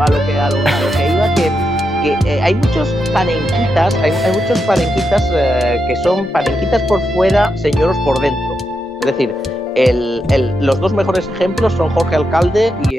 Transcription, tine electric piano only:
0.07 1.02 G3 medium
0.07 1.03 D4 medium
0.07 1.03 F4 medium
0.07 1.04 A4 medium
0.12 0.16 B4 medium
0.19 1.08 C5 loud
1.35 2.30 G3 medium
1.35 2.31 D4 medium
1.35 2.31 F4 medium
1.39 2.32 A4 medium
1.39 2.32 D5 medium
2.63 3.58 A2 medium
2.63 3.58 A3 medium
2.63 3.59 E4 medium
2.63 3.60 G4 medium
2.68 3.60 C5 medium
3.89 4.85 A2 medium
3.89 4.85 A3 medium
3.89 4.86 E4 medium
3.89 4.87 G4 medium
3.95 4.88 C5 medium
5.17 6.13 D3 medium
5.17 6.13 A3 medium
5.17 6.13 D4 medium
5.17 6.14 F4 medium
5.17 6.15 G4 medium
5.22 6.15 C5 medium
6.44 7.40 D3 medium
6.44 7.41 A3 medium
6.44 7.41 E4 medium
6.44 7.41 F4 medium
6.49 7.42 G4 medium
6.49 7.43 C5 medium
7.72 8.68 A#3 medium
7.72 8.68 F4 medium
7.72 8.69 A4 medium
7.72 8.69 C5 medium
7.77 8.70 D5 medium
9.00 9.96 A#3 medium
9.00 9.96 F4 medium
9.00 9.97 A4 medium
9.00 9.98 C5 medium
9.06 9.10 C#5 medium
9.12 9.44 D5 medium
9.46 9.65 D5 medium
9.67 9.86 F5 medium
9.88 10.27 A5 medium
10.28 11.23 G3 medium
10.28 11.24 D4 medium
10.28 11.25 A4 medium
10.28 11.25 C5 medium
10.33 11.26 F5 medium
11.58 11.78 D6 medium
11.80 12.00 A5 soft
11.80 11.99 C6 medium
12.01 12.41 F5 medium
12.01 12.40 A5 medium
12.43 12.63 E5 medium
12.43 12.63 G5 medium
12.66 12.90 D5 medium
12.66 12.90 F5 medium
12.83 12.90 A2 loud
12.83 12.90 A3 medium
12.83 12.90 G4 medium
12.83 12.90 C5 medium

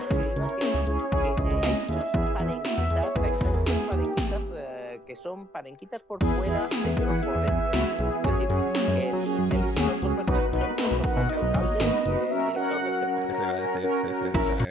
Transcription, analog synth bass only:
0.11 0.22 C#2 medium
0.36 0.47 C#2 loud
0.74 0.85 C#2 loud
0.87 0.98 C#2 loud
1.12 1.23 C#2 loud
1.37 1.49 C#2 medium
1.50 1.61 C#2 medium
1.63 1.74 C#2 medium
1.89 2.00 D#2 medium
2.14 2.25 E2 loud
2.40 2.50 E2 loud
2.78 2.89 E2 medium
2.90 3.01 E2 loud
3.16 3.27 E2 loud
3.41 3.52 E2 loud
3.54 3.65 E2 loud
3.67 3.78 E2 loud
3.92 4.03 D#2 loud
6.21 6.32 E2 loud
6.46 6.57 E2 loud
6.84 6.95 E2 loud
7.10 7.21 E3 loud
7.35 7.46 E2 medium
7.48 7.59 E2 loud
7.73 7.84 C#2 loud
7.99 8.10 B1 loud
8.24 8.35 F#2 loud
8.50 8.61 F#2 loud
8.88 8.99 F#2 loud
9.13 9.24 F#3 loud
9.39 9.50 F#2 loud
9.51 9.62 F#2 loud
9.77 9.88 D#2 loud
10.02 10.13 C#2 loud
10.28 10.39 B1 loud
10.53 10.64 B1 loud
10.91 11.02 B1 loud
11.17 11.28 B2 loud
11.42 11.53 B1 loud
11.54 11.66 B1 loud
11.80 11.91 G#1 medium
12.06 12.17 F#1 loud
14.34 14.45 A#1 loud
14.60 14.65 A#2 loud

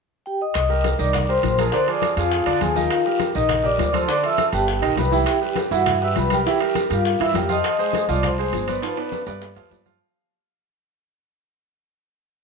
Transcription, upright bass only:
0.55 0.96 C2 medium
0.99 1.40 C2 medium
1.43 1.69 A#1 medium
2.17 2.44 F2 medium
2.46 2.60 F2 medium
2.61 2.87 D#2 medium
3.35 3.76 A#1 medium
3.79 4.05 D2 medium
4.53 4.80 G1 medium
4.83 4.96 A#1 medium
4.97 5.23 C2 medium
5.71 6.13 G2 medium
6.16 6.42 C2 medium
6.91 7.18 G2 medium
7.20 7.33 G2 medium
7.35 7.61 F2 medium
8.08 8.50 C2 medium
8.53 8.79 G1 medium
9.27 9.54 G2 medium
9.56 9.70 F2 medium
9.71 9.97 G2 medium

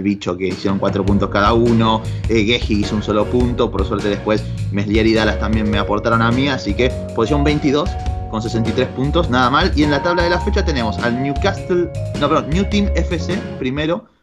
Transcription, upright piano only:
1.06 1.31 A#3 medium
1.06 1.31 C#4 medium
1.06 1.31 F#4 medium
1.06 1.31 C#5 medium
1.45 2.14 A#3 medium
1.45 2.13 C#4 medium
1.45 2.14 F#4 medium
1.45 2.14 C#5 medium
3.19 3.32 A#3 medium
3.19 3.32 C#4 medium
3.19 3.32 F#4 medium
3.19 3.33 C#5 medium
3.39 3.64 A#3 medium
3.39 3.64 C#4 medium
3.39 3.64 F#4 medium
3.39 3.64 C#5 medium
3.77 4.46 A#3 medium
3.77 4.46 C#4 medium
3.77 4.46 F#4 medium
3.77 4.46 C#5 medium
5.51 5.68 A#3 medium
5.51 5.68 C#4 medium
5.51 5.68 F#4 medium
5.51 5.69 C#5 medium
5.72 6.08 A#3 medium
5.72 6.09 C#4 medium
5.72 6.09 F#4 medium
5.72 6.09 C#5 medium
6.20 6.59 A#3 medium
6.20 6.60 C#4 medium
6.20 6.60 F#4 medium
6.20 6.60 C#5 medium
6.79 7.48 A#3 medium
6.79 7.47 C#4 medium
6.79 7.48 F#4 medium
6.79 7.48 G#4 medium
8.05 8.42 A#3 medium
8.05 8.42 C#4 medium
8.05 8.42 F#4 medium
8.05 8.42 C#5 medium
8.54 8.93 A#3 medium
8.54 8.93 C#4 medium
8.54 8.93 F#4 medium
8.54 8.93 C#5 medium
9.13 9.81 A#3 medium
9.13 9.81 C#4 medium
9.13 9.81 F#4 medium
9.13 9.81 C#5 medium
10.20 10.78 G#3 medium
10.20 10.78 C#4 medium
10.20 10.78 F4 medium
10.20 10.78 C#5 medium
10.88 11.26 G#3 medium
10.88 11.26 C#4 medium
10.88 11.27 F4 medium
10.88 11.27 C#5 medium
11.46 12.14 G#3 medium
11.46 12.14 C#4 medium
11.46 12.14 F4 medium
11.46 12.14 C#5 medium
12.71 13.07 G#3 medium
12.71 13.08 C#4 medium
12.71 13.08 F4 medium
12.71 13.08 C#5 medium
13.20 13.59 G#3 medium
13.20 13.59 C#4 medium
13.20 13.59 F4 medium
13.20 13.59 C#5 medium

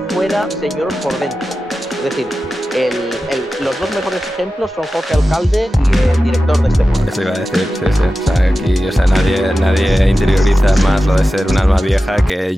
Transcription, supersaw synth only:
0.00 0.29 G#2 medium
0.00 0.29 G#3 medium
0.00 0.29 D#4 medium
0.00 0.27 B4 medium
0.30 1.90 F#2 medium
0.30 1.90 F#3 medium
0.30 1.90 E4 medium
0.30 1.90 A4 medium
1.91 3.51 E2 medium
1.91 3.51 E3 medium
1.91 3.51 G#4 medium
1.91 4.31 B4 medium
3.52 4.32 B2 medium
3.52 4.32 F#3 medium
3.52 4.32 D#4 medium
5.13 11.54 G#3 medium
5.13 11.54 D#4 medium
5.13 11.54 F#4 medium
5.13 11.54 B4 medium
11.58 12.30 C#4 medium
11.58 12.30 G#4 medium
11.58 12.30 D#5 medium
11.58 12.30 F5 medium

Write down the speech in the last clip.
fuera, señoros por dentro. Es decir, el- los dos mejores ejemplos son Jorge Alcalde y el director de este podcast. Eso iba a decir, sí, sí. O sea, aquí, o sea, nadie, nadie interioriza más lo de ser un alma vieja que